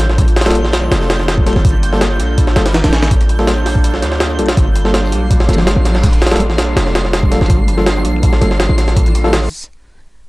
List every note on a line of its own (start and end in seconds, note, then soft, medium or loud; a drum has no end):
0.00 0.74 A1 loud
0.00 0.16 G3 medium
0.00 0.16 A#3 medium
0.00 0.16 D4 medium
0.00 0.16 F4 medium
0.00 0.16 A4 loud
0.00 4.58 G6 medium
0.10 snare soft
0.18 1.44 G3 loud
0.18 1.44 A#3 loud
0.18 1.44 D4 loud
0.18 1.44 F4 loud
0.18 1.44 A4 loud
0.18 kick loud
0.18 closed hi-hat medium
0.28 closed hi-hat soft
0.36 snare loud
0.36 closed hi-hat medium
0.41 snare medium
0.41 closed hi-hat medium
0.46 0.57 G3 loud
0.46 0.57 A#3 loud
0.46 0.57 F4 medium
0.46 0.57 A4 loud
0.46 snare medium
0.46 closed hi-hat medium
0.51 snare medium
0.51 closed hi-hat medium
0.55 closed hi-hat medium
0.65 snare soft
0.73 0.90 A#1 medium
0.73 snare loud
0.73 closed hi-hat medium
0.91 1.54 F1 medium
0.91 snare loud
0.91 closed hi-hat medium
1.01 snare soft
1.10 snare loud
1.10 closed hi-hat medium
1.20 snare soft
1.28 snare loud
1.28 closed hi-hat medium
1.38 kick loud
1.46 1.62 G3 medium
1.46 1.54 G3 medium
1.46 1.54 A#3 medium
1.46 1.62 A#3 medium
1.46 1.62 D4 medium
1.46 1.62 F4 medium
1.46 1.54 F4 medium
1.46 1.62 A4 loud
1.46 1.54 A4 medium
1.46 snare soft
1.46 closed hi-hat medium
1.56 1.64 G1 loud
1.56 snare soft
1.65 2.21 G1 loud
1.65 2.90 G3 loud
1.65 2.91 A#3 loud
1.65 2.90 D4 loud
1.65 2.90 F4 loud
1.65 2.90 A4 loud
1.65 kick loud
1.65 closed hi-hat medium
1.83 closed hi-hat medium
1.93 2.03 G3 medium
1.93 2.03 A#3 medium
1.93 2.03 F4 medium
1.93 2.03 A4 loud
1.93 snare soft
2.01 snare loud
2.01 closed hi-hat medium
2.20 2.55 A#1 medium
2.20 closed hi-hat medium
2.38 kick loud
2.38 closed hi-hat medium
2.47 snare medium
2.56 2.82 G1 medium
2.56 2.63 G3 medium
2.56 2.63 A#3 medium
2.56 2.63 F4 medium
2.56 2.63 A4 medium
2.56 snare loud
2.56 closed hi-hat medium
2.66 snare loud
2.66 closed hi-hat medium
2.74 snare loud
2.74 closed hi-hat medium
2.84 3.67 A1 loud
2.84 snare loud
2.84 closed hi-hat medium
2.92 3.09 G3 medium
2.92 3.09 A#3 medium
2.92 3.09 D4 medium
2.92 3.09 F4 medium
2.92 3.09 A4 loud
2.92 snare loud
2.92 closed hi-hat medium
3.03 snare loud
3.03 closed hi-hat medium
3.10 4.37 G3 loud
3.10 4.37 A#3 loud
3.10 4.37 D4 loud
3.10 4.37 F4 loud
3.10 4.37 A4 loud
3.10 kick loud
3.10 closed hi-hat medium
3.21 closed hi-hat soft
3.29 closed hi-hat medium
3.39 3.50 G3 loud
3.39 3.50 A#3 medium
3.39 3.50 F4 medium
3.39 3.50 A4 loud
3.39 snare soft
3.47 snare loud
3.47 closed hi-hat medium
3.66 4.04 A#1 medium
3.66 snare soft
3.66 open hi-hat medium
3.75 kick medium
3.84 closed hi-hat medium
3.94 snare soft
4.02 4.41 D2 medium
4.02 snare soft
4.02 closed hi-hat medium
4.12 snare soft
4.20 snare loud
4.20 closed hi-hat medium
4.39 4.55 A#1 medium
4.39 4.46 G3 medium
4.39 4.55 G3 medium
4.39 4.55 A#3 medium
4.39 4.46 A#3 medium
4.39 4.55 D4 medium
4.39 4.55 F4 medium
4.39 4.46 F4 medium
4.39 4.46 A4 medium
4.39 4.55 A4 loud
4.39 closed hi-hat medium
4.49 snare loud
4.49 closed hi-hat medium
4.57 5.14 G1 loud
4.57 5.83 G3 loud
4.57 5.83 A#3 loud
4.57 5.83 D4 loud
4.57 5.83 F4 loud
4.57 5.83 A4 loud
4.57 9.49 C7 medium
4.57 kick loud
4.57 closed hi-hat medium
4.76 closed hi-hat medium
4.85 4.96 G3 medium
4.85 4.96 A#3 medium
4.85 4.96 F4 medium
4.85 4.96 A4 loud
4.85 snare soft
4.94 snare loud
4.94 closed hi-hat medium
5.12 5.47 A#1 medium
5.12 closed hi-hat medium
5.31 kick loud
5.31 closed hi-hat medium
5.40 snare medium
5.49 5.75 G1 loud
5.49 5.56 G3 medium
5.49 5.56 A#3 medium
5.49 5.56 F4 medium
5.49 5.56 A4 medium
5.49 snare soft
5.49 closed hi-hat medium
5.58 snare medium
5.67 snare loud
5.67 closed hi-hat medium
5.76 6.60 A1 loud
5.85 6.01 G3 medium
5.85 6.01 A#3 medium
5.85 6.01 D4 medium
5.85 6.01 F4 medium
5.85 6.01 A4 loud
5.85 snare soft
5.85 closed hi-hat medium
5.95 snare medium
6.03 7.30 G3 loud
6.03 7.30 A#3 loud
6.03 7.30 D4 loud
6.03 7.29 F4 loud
6.03 7.29 A4 loud
6.03 kick loud
6.03 closed hi-hat medium
6.13 closed hi-hat soft
6.22 snare medium
6.22 closed hi-hat medium
6.27 snare loud
6.27 closed hi-hat medium
6.31 6.42 G3 loud
6.31 6.42 A#3 medium
6.31 6.42 F4 medium
6.31 6.42 A4 loud
6.31 snare medium
6.31 closed hi-hat medium
6.36 snare medium
6.36 closed hi-hat medium
6.40 closed hi-hat medium
6.50 snare soft
6.58 6.75 A#1 medium
6.58 snare loud
6.58 closed hi-hat medium
6.76 7.39 F1 medium
6.76 snare loud
6.76 closed hi-hat medium
6.86 snare soft
6.95 snare loud
6.95 closed hi-hat medium
7.05 snare soft
7.13 snare loud
7.13 closed hi-hat medium
7.23 kick loud
7.31 7.39 G3 medium
7.31 7.48 G3 medium
7.31 7.39 A#3 medium
7.31 7.48 A#3 medium
7.31 7.48 D4 medium
7.31 7.39 F4 medium
7.31 7.48 F4 medium
7.31 7.39 A4 medium
7.31 7.48 A4 loud
7.31 snare soft
7.31 closed hi-hat medium
7.41 7.49 G1 loud
7.41 snare soft
7.49 8.06 G1 loud
7.49 8.76 G3 loud
7.49 8.76 A#3 loud
7.49 8.76 D4 medium
7.49 8.76 F4 loud
7.49 8.76 A4 loud
7.49 kick loud
7.49 closed hi-hat medium
7.68 closed hi-hat medium
7.77 7.88 G3 medium
7.77 7.88 A#3 medium
7.77 7.88 F4 medium
7.77 7.88 A4 loud
7.77 snare soft
7.86 snare loud
7.86 closed hi-hat medium
8.05 8.40 A#1 medium
8.05 closed hi-hat medium
8.23 kick loud
8.23 closed hi-hat medium
8.33 snare medium
8.41 8.68 G1 medium
8.41 8.49 G3 medium
8.41 8.49 A#3 medium
8.41 8.49 F4 medium
8.41 8.49 A4 medium
8.41 snare soft
8.41 closed hi-hat medium
8.51 snare medium
8.60 snare loud
8.60 closed hi-hat medium
8.69 9.49 A1 loud
8.78 8.94 G3 medium
8.78 8.94 A#3 medium
8.78 8.94 D4 medium
8.78 8.94 F4 medium
8.78 8.94 A4 loud
8.78 snare soft
8.78 closed hi-hat medium
8.88 snare medium
8.96 9.49 G3 loud
8.96 9.49 A#3 loud
8.96 9.49 D4 medium
8.96 9.49 F4 loud
8.96 9.49 A4 loud
8.96 kick loud
8.96 closed hi-hat medium
9.06 closed hi-hat soft
9.15 closed hi-hat medium
9.24 9.35 G3 loud
9.24 9.35 A#3 medium
9.24 9.35 F4 medium
9.24 9.35 A4 loud
9.24 snare soft
9.33 snare loud
9.33 closed hi-hat medium